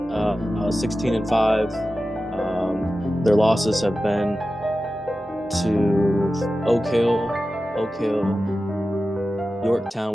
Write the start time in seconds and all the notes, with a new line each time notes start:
Already playing: A#1 D4 F4 C5 D5 F5
0.15 A#1
0.40 A2
0.63 D4
0.86 E4
1.07 C5
1.29 F#5
1.50 D5
1.73 E5
1.97 D5
2.16 F#5
2.38 C5
2.61 D4
2.83 F2
3.04 C3
3.27 D#4
3.49 G#4
3.72 C5
3.96 G5
4.17 D#5
4.40 G#5
4.63 D#5
4.84 G5
5.07 C5
5.28 D#4
5.53 F2
5.76 C3
5.97 D4
6.21 A4
6.41 C5
6.62 E5
6.85 D5
7.08 A5
7.29 D5 D6 A6
7.35 C7
7.53 E5
7.75 C5
7.99 D4
8.23 G2
8.47 G3
8.69 D#4
8.93 G4
9.16 B4
9.38 F5
9.62 D#5
9.86 G5